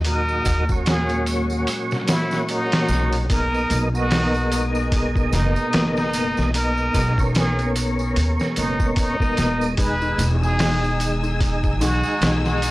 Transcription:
Already playing: D#2 G#3 G#4
0.05 A#2 F#3 D#4 A#4, open hi-hat, tambourine
0.28 tambourine
0.45 D#2, kick, open hi-hat, tambourine
0.68 A#2 F#3 C#4, kick, tambourine
0.86 G#4, snare, open hi-hat, tambourine
1.09 closed hi-hat, tambourine
1.26 open hi-hat, tambourine
1.50 tambourine
1.67 open hi-hat, tambourine
1.91 snare, tambourine
2.08 E4, snare, open hi-hat, tambourine
2.31 snare, tambourine
2.48 D#4, open hi-hat, tambourine
2.72 snare, open hi-hat, tambourine
2.88 B1, snare, tambourine
3.12 open hi-hat, tambourine
3.30 B2 A#3 D#4 A#4, kick, open hi-hat, tambourine
3.54 tambourine
3.70 B1, open hi-hat, tambourine
3.94 B2 A#3 D#4 F#4, tambourine
4.11 snare, open hi-hat, tambourine
4.34 tambourine
4.52 open hi-hat, tambourine
4.75 tambourine
4.92 kick, open hi-hat, tambourine
5.16 kick, tambourine
5.33 F#1 D#4, snare, open hi-hat, tambourine
5.56 tambourine
5.73 F#1, snare, open hi-hat, tambourine
5.97 D#4, snare, tambourine
6.13 open hi-hat, tambourine
6.37 B1, snare, tambourine
6.54 B2 A#3 D#4 A#4, open hi-hat, tambourine
6.78 tambourine
6.94 B1, kick, open hi-hat, tambourine
7.17 B2 A#3 C#4, kick, tambourine
7.35 G#4, snare, open hi-hat, tambourine
7.59 closed hi-hat, tambourine
7.76 open hi-hat, tambourine
7.99 tambourine
8.16 D#2, open hi-hat, tambourine
8.39 snare, tambourine
8.56 F#1 D#4, open hi-hat, tambourine
8.80 kick, tambourine
8.96 D#4, kick, open hi-hat, tambourine
9.20 B2 A#3 D#4, kick, tambourine
9.37 E1, snare, open hi-hat, tambourine
9.61 tambourine
9.77 D#3 G#3 D#4 B4 G#5 E6, kick, open hi-hat, tambourine
10.01 D#4, tambourine
10.18 E1, open hi-hat, tambourine
10.41 D#3 G#3 G#4, tambourine
10.59 D#4, snare, open hi-hat, tambourine
10.84 tambourine
11.00 open hi-hat, tambourine
11.23 D#4, tambourine
11.41 kick, open hi-hat, tambourine
11.63 kick, tambourine
11.80 B1 D#4 F#4, snare, open hi-hat, tambourine
12.03 tambourine
12.21 B1, snare, open hi-hat, tambourine
12.45 D#4 F#4, snare, tambourine
12.62 open hi-hat, tambourine

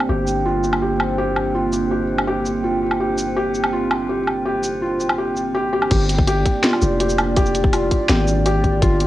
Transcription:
Already playing: A#3 C4 D4 G4
0.00 low woodblock
0.09 G1 G4 G5
0.27 shaker
0.45 F4
0.64 shaker
0.73 low woodblock
0.82 G4
1.00 low woodblock
1.18 G4
1.36 low woodblock
1.55 F4
1.73 shaker
1.91 G4
2.18 low woodblock
2.27 G4
2.46 shaker
2.64 F4
2.91 low woodblock
3.00 G4
3.18 shaker
3.36 G4
3.55 shaker
3.64 low woodblock
3.73 F4
3.91 low woodblock
4.09 G4
4.27 low woodblock
4.45 G4
4.64 shaker
4.82 F4
5.00 shaker
5.09 low woodblock
5.18 G4
5.37 shaker
5.55 G4
5.73 G4
5.82 low woodblock
5.91 G1 A#3 D4 G4 D5, kick, closed hi-hat, crash
6.09 closed hi-hat
6.18 kick
6.27 G4, closed hi-hat
6.46 kick, closed hi-hat
6.64 F4, snare, closed hi-hat
6.73 low woodblock
6.82 F1, shaker
7.00 G4, closed hi-hat
7.09 shaker
7.18 closed hi-hat, low woodblock
7.36 G4, kick, closed hi-hat
7.46 shaker
7.55 closed hi-hat, shaker
7.64 kick
7.73 F4, closed hi-hat, low woodblock
7.91 kick, closed hi-hat
8.09 G#1 G4, snare, closed hi-hat
8.28 shaker
8.46 G4, closed hi-hat
8.64 kick, closed hi-hat
8.82 G1 F4, kick, closed hi-hat
9.00 closed hi-hat

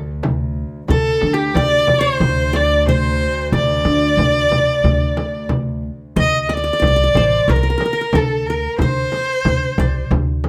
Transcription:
Already playing: D2
0.07 darbuka ka
0.23 darbuka dum, frame drum
0.88 D2 A4, frame drum, darbuka dum
1.05 darbuka ka
1.21 D3, darbuka tek, frame drum
1.33 G4
1.54 D2 D5, darbuka dum, frame drum
1.87 darbuka dum, frame drum
2.00 C5
2.20 D2, darbuka dum, frame drum
2.53 D5, frame drum
2.70 darbuka ka
2.87 C5, darbuka dum, frame drum
3.52 D2 D5, frame drum, darbuka dum
3.69 darbuka ka
3.85 D3, darbuka tek, frame drum
4.17 D2, darbuka dum, frame drum
4.51 darbuka dum, frame drum
4.84 D2, frame drum, darbuka dum
5.01 darbuka ka
5.17 darbuka tek, frame drum
5.34 darbuka ka
5.49 frame drum, darbuka dum
5.83 darbuka ka
6.16 D2 D#5, darbuka dum, frame drum
6.33 darbuka ka
6.43 D#5
6.49 D5, darbuka tek, frame drum
6.57 D5
6.64 D5
6.73 D5
6.80 C2 D5, darbuka dum, frame drum
6.87 D5
6.96 D5
7.04 D5
7.14 A1 C5, darbuka dum, frame drum
7.48 C2 A#4, frame drum, darbuka dum
7.56 A#4
7.63 A#4
7.70 A#4
7.78 A#4, darbuka tek, frame drum
7.86 A#4
7.93 A#4
8.01 A#4
8.13 D2 A4, frame drum, darbuka dum
8.46 A#4
8.79 D2 C5, frame drum, darbuka dum
8.96 darbuka ka
9.12 darbuka tek, frame drum
9.45 D2, darbuka dum, frame drum
9.78 C2 D5, frame drum, darbuka dum
10.11 D2, darbuka dum, frame drum
10.44 darbuka tek, frame drum

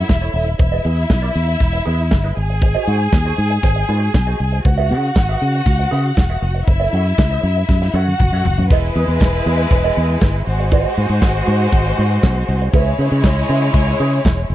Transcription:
Already playing: E4 E5
0.09 E1, muted clean electric guitar stroke, kick, snare
0.21 A4 C#5 E5, closed hi-hat
0.34 D#1 A4 C#5 E5, open hi-hat
0.48 closed hi-hat
0.59 E1 E4 E5, muted clean electric guitar stroke, kick, closed hi-hat
0.72 G#4 B4 D#5
0.84 E2 G#4 B4 E5, closed hi-hat
0.96 muted clean electric guitar stroke, closed hi-hat
1.10 B1, muted clean electric guitar stroke, kick, snare
1.22 G#4 B4 D#5
1.34 E2, muted clean electric guitar stroke, closed hi-hat
1.47 muted clean electric guitar stroke, closed hi-hat
1.60 E1, kick, snare, closed hi-hat
1.73 muted clean electric guitar stroke
1.86 E2 G#4 B4 D#5, closed hi-hat
1.98 muted clean electric guitar stroke, closed hi-hat
2.11 G1, muted clean electric guitar stroke, kick, snare
2.24 G#4 B4 D#5
2.37 G#1 G#4 G#5, muted clean electric guitar stroke, closed hi-hat
2.49 muted clean electric guitar stroke, closed hi-hat
2.61 muted clean electric guitar stroke, kick, closed hi-hat
2.75 F#4 C5 D#5
2.87 G#2 F#4 C5 F#5, closed hi-hat
2.99 muted clean electric guitar stroke, closed hi-hat
3.12 D#2, muted clean electric guitar stroke, kick, snare
3.25 F#4 C5 D#5, closed hi-hat
3.37 G#2, muted clean electric guitar stroke, closed hi-hat
3.50 muted clean electric guitar stroke, closed hi-hat
3.63 G#1, muted clean electric guitar stroke, kick, snare, closed hi-hat
3.76 muted clean electric guitar stroke
3.89 G#2 F#4 C5 D#5, closed hi-hat
4.01 muted clean electric guitar stroke, closed hi-hat
4.14 B1, muted clean electric guitar stroke, kick, snare
4.27 F#4 C5 D#5
4.40 C2, muted clean electric guitar stroke, closed hi-hat
4.52 muted clean electric guitar stroke, closed hi-hat
4.65 C#2 F#4 F#5, muted clean electric guitar stroke, kick, closed hi-hat
4.78 G#4 B4 E5
4.91 C#3 G#4 B4 F#5, closed hi-hat
5.03 muted clean electric guitar stroke, closed hi-hat
5.16 G#1, muted clean electric guitar stroke, kick, snare
5.29 G#4 B4 E5, closed hi-hat
5.42 C#3, muted clean electric guitar stroke, closed hi-hat
5.54 muted clean electric guitar stroke, closed hi-hat
5.66 C#2, kick, snare, closed hi-hat
5.79 muted clean electric guitar stroke
5.91 C#3 G#4 B4 E5, closed hi-hat
6.05 muted clean electric guitar stroke, closed hi-hat
6.17 E1, muted clean electric guitar stroke, kick, snare
6.30 G#4 B4 E5
6.42 F1, muted clean electric guitar stroke, closed hi-hat
6.55 muted clean electric guitar stroke, closed hi-hat
6.67 F#1 E4 E5, muted clean electric guitar stroke, kick, closed hi-hat
6.80 A4 C#5 E5
6.93 F#2 A4 C#5 F#5, closed hi-hat
7.05 muted clean electric guitar stroke, closed hi-hat
7.18 C#2, muted clean electric guitar stroke, kick, snare
7.31 A4 C#5 E5
7.43 F#2, muted clean electric guitar stroke, open hi-hat
7.56 muted clean electric guitar stroke, closed hi-hat
7.69 F#2, kick, snare
7.82 muted clean electric guitar stroke, snare
7.94 F#2 F#4 A4 C#5 E5 F#5
8.08 muted clean electric guitar stroke, high tom
8.20 F#1, muted clean electric guitar stroke, kick, mid tom
8.32 F#2 A4 C#5 E5
8.45 F#1, muted clean electric guitar stroke, floor tom
8.58 F#2, muted clean electric guitar stroke, floor tom
8.70 E1 G#3 E4 G#4 B4 D#5, kick, crash
8.84 closed hi-hat
8.96 E2 G#4 B4 D#5, closed hi-hat
9.08 E2 G#4 B4 D#5, closed hi-hat
9.20 E1, kick, snare, tambourine
9.35 muted clean electric guitar stroke
9.46 E2 G#4 B4 D#5, closed hi-hat
9.59 muted clean electric guitar stroke, closed hi-hat
9.71 E1, muted clean electric guitar stroke, kick, closed hi-hat
9.84 G#4 B4 D#5
9.96 E2 G#4 B4 D#5, closed hi-hat
10.09 muted clean electric guitar stroke, closed hi-hat
10.21 G1, muted clean electric guitar stroke, kick, snare, tambourine
10.34 muted clean electric guitar stroke
10.46 G#1 G#3 F#4 C5, closed hi-hat
10.59 muted clean electric guitar stroke, closed hi-hat
10.72 F#4 C5 D#5, kick, closed hi-hat
10.85 closed hi-hat
10.97 G#2 F#4 C5 D#5, closed hi-hat
11.09 G#2 F#4 C5 D#5, closed hi-hat
11.22 G#1, kick, snare, tambourine
11.34 muted clean electric guitar stroke
11.47 G#2 F#4 C5 D#5, closed hi-hat
11.60 muted clean electric guitar stroke, closed hi-hat
11.72 G#1, kick, closed hi-hat
11.85 muted clean electric guitar stroke, closed hi-hat
11.98 G#2 F#4 C5 D#5, closed hi-hat
12.11 muted clean electric guitar stroke, closed hi-hat
12.22 B1, muted clean electric guitar stroke, kick, snare, tambourine
12.36 muted clean electric guitar stroke, closed hi-hat
12.49 C2, closed hi-hat
12.62 muted clean electric guitar stroke, closed hi-hat
12.73 C#2 G#3 E4 G#4 B4 C#5 E5, kick, closed hi-hat
12.87 closed hi-hat
12.99 C#3 G#4 B4 E5, closed hi-hat
13.11 C#3 G#4 B4 E5, closed hi-hat
13.23 C#2, kick, snare, tambourine
13.37 muted clean electric guitar stroke, closed hi-hat
13.49 C#3 G#4 B4 E5, closed hi-hat
13.62 muted clean electric guitar stroke, closed hi-hat
13.74 C#2, kick, snare, closed hi-hat
13.87 muted clean electric guitar stroke, closed hi-hat
14.00 C#3 G#4 B4 E5, closed hi-hat
14.12 muted clean electric guitar stroke, closed hi-hat
14.24 E1, muted clean electric guitar stroke, kick, snare, tambourine
14.38 muted clean electric guitar stroke, closed hi-hat
14.50 F1, closed hi-hat

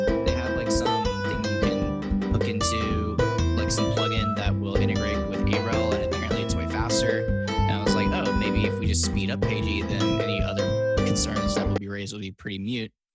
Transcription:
0.07 A2 E3 A3 C4 E4, cowbell
0.26 E2 C5
0.46 E3 A3 C4 E4, cowbell
0.55 A2
0.66 A3 C4 E4, cowbell
0.74 A2
0.85 A4, muted nylon-string guitar stroke, cowbell
1.04 G2 B4
1.23 E3 A3 C4 E4, cowbell
1.33 G2
1.44 C5
1.62 G2 D3 G3 B3 D4 G4 D5, cowbell
1.82 D2
2.02 G3 B3 D4 G4, cowbell
2.11 G3
2.21 G3 B3 D4 G4, cowbell
2.31 G2
2.41 muted nylon-string guitar stroke, cowbell
2.60 E2 D5
2.81 G3 B3 D4 G4, cowbell
2.90 E2
3.18 A2 E3 A3 C4 E4 B4, cowbell
3.38 E2 C5
3.58 E3 A3 C4 E4, cowbell
3.68 A2
3.77 A3 C4 E4 D5, cowbell
3.87 A2
3.95 E5, muted nylon-string guitar stroke, cowbell
4.17 G2
4.35 E3 A3 C4 E4, cowbell
4.45 G2
4.74 G2 D3 G3 B3 D4 G4, cowbell
4.94 D2 D5
5.14 G3 B3 D4 G4, cowbell
5.24 G3
5.34 G3 B3 D4 G4, cowbell
5.43 G2
5.53 B4, muted nylon-string guitar stroke, cowbell, high bongo
5.72 E2 C5, high bongo
5.92 G3 B3 D4 G4, cowbell, low bongo
6.01 E2
6.12 D5, low bongo
6.31 A2 E3 A3 C4 E4 E5, cowbell
6.50 E2
6.70 E3 A3 C4 E4, cowbell
6.79 A2
6.89 A3 C4 E4 C5, cowbell
6.98 A2
7.09 muted nylon-string guitar stroke, cowbell
7.28 G2
7.47 E3 A3 C4 E4 A4, cowbell
7.58 G2
7.86 G2 D3 G3 B3 D4 G4 B4, cowbell
8.06 D2
8.25 G3 B3 D4 G4 B4, cowbell
8.35 G3
8.44 G3 B3 D4 G4, cowbell
8.55 G2
8.64 muted nylon-string guitar stroke, cowbell
8.84 E2
9.03 G3 B3 D4 G4, cowbell
9.13 G2
9.42 A2 E3 A3 C4 E4, cowbell
9.61 E2
9.80 E3 A3 C4 E4, cowbell
9.90 A2
10.00 A3 C4 E4 E5, cowbell
10.10 A2
10.20 muted nylon-string guitar stroke, cowbell
10.39 G2
10.58 E3 A3 C4 E4 C5, cowbell
10.68 A2
10.97 G2 D3 G3 B3 D4 G4 D5, cowbell
11.17 D2
11.36 G3 B3 D4 G4 D5, cowbell
11.46 G3
11.56 G3 B3 D4 G4, cowbell, high bongo
11.65 G2

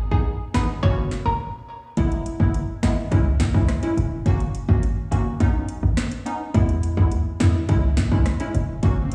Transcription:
Already playing: G#1
0.11 A#1 B3 D#4 G#4, kick
0.54 G#1 B3 D#4 G#4 B4, snare
0.83 F#1 A#3 C#4 F#4 C#5, kick
1.11 snare
1.26 E1 A#4
1.97 E1 G#3 B3 E4, kick, closed hi-hat
2.12 closed hi-hat
2.26 closed hi-hat
2.40 F#1 G#3 B3 E4, kick
2.54 closed hi-hat
2.83 G#1 G#3 B3 E4, snare, closed hi-hat
3.11 C#2 G#3 C#4 E4, kick, closed hi-hat
3.40 kick, snare, closed hi-hat
3.54 C#2 G#3 C#4 E4, kick
3.69 cross-stick, snare, closed hi-hat
3.83 G#3 C#4 E4, closed hi-hat
3.97 E1, closed hi-hat
4.26 F#1 A#3 C#4 F#4, kick, closed hi-hat
4.40 closed hi-hat
4.55 closed hi-hat
4.69 G#1 A#3 C#4 F#4, kick
4.83 closed hi-hat
5.11 F#1 A#3 C#4 F#4, closed hi-hat
5.40 B1 B3 C#4 D#4, kick, closed hi-hat
5.69 closed hi-hat
5.83 G#1
5.97 cross-stick, snare, closed hi-hat
6.11 closed hi-hat
6.26 B3 C#4 D#4, closed hi-hat
6.54 E2 G#3 B3 E4, kick, closed hi-hat
6.69 closed hi-hat
6.83 closed hi-hat
6.97 D#2 G#3 B3 E4, kick
7.11 closed hi-hat
7.40 E2 G#3 B3 E4, snare, closed hi-hat
7.69 C#2 G#3 C#4 E4, kick, closed hi-hat
7.97 kick, snare, closed hi-hat
8.11 C#2 G#3 C#4 E4, kick
8.26 cross-stick, snare, closed hi-hat
8.40 G#3 C#4 E4, closed hi-hat
8.55 E1, closed hi-hat
8.83 F#1 A#3 C#4 F#4, kick, closed hi-hat, swell

